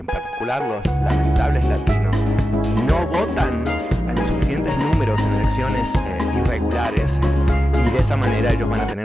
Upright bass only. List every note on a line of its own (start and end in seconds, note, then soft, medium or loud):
0.85 1.72 C#2 medium
1.87 2.74 G#1 medium
2.89 3.76 D#2 medium
3.91 4.78 A#1 medium
4.93 5.80 G#1 medium
5.95 6.81 D#2 medium
6.97 7.83 C#2 loud
7.99 8.85 G#1 medium